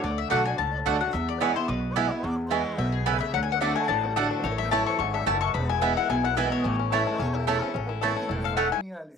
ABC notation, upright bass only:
X:1
M:4/4
L:1/8
Q:"Swing" 1/4=218
K:A
V:1 name="Upright bass" clef=bass
D,,2 B,,,2 C,,2 D,,2 | E,,4 B,,,4 | E,,4 B,,,4 | D,,4 A,,,4 |
A,,,4 G,,,2 F,,,2 | E,,,4 B,,,4 | A,,,4 E,,,4 | A,,,4 E,,,4 |]